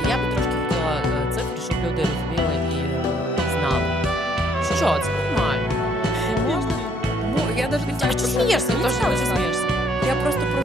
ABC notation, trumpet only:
X:1
M:4/4
L:1/16
Q:1/4=90
K:Bm
V:1 name="Trumpet"
B2 A8 z6 | z4 B4 d3 c3 B2 | B2 A8 z6 | z4 B4 d3 c3 B2 |]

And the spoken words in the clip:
Я би трошки хотіла е, цифр, щоб люди розуміли і е, знали. Що, це нормально. Не можна. Тому я навіть не знаю, а про що смієшся? Мені цікаво, чи смієшся. Я просто про